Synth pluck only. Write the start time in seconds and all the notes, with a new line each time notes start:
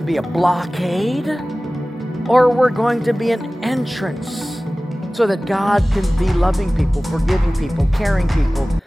0.24 B3
0.38 D4
0.63 D3
0.74 D3
0.99 D3
1.25 F#3
1.39 D4
1.64 D3
1.75 D3
2.00 D3
2.25 B3
2.40 D4
2.65 D3
2.76 D3
3.01 D3
3.26 F#3
3.41 D4
3.66 D3
3.77 D3
4.02 D3
4.27 B3
4.41 D4
4.66 D3
4.77 D3
5.03 F#3
5.28 F#3
5.42 D4
5.53 F#3
5.67 A3
5.78 E3
6.03 E3
6.29 D4
6.43 E4
6.68 E3
6.79 E3
7.04 E3
7.30 G3
7.44 E4
7.69 E3
7.80 E3
8.05 E3
8.30 D4
8.45 E4
8.70 E3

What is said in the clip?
be a blockade or we're going to be an entrance so that God can be loving people, forgiving people, caring people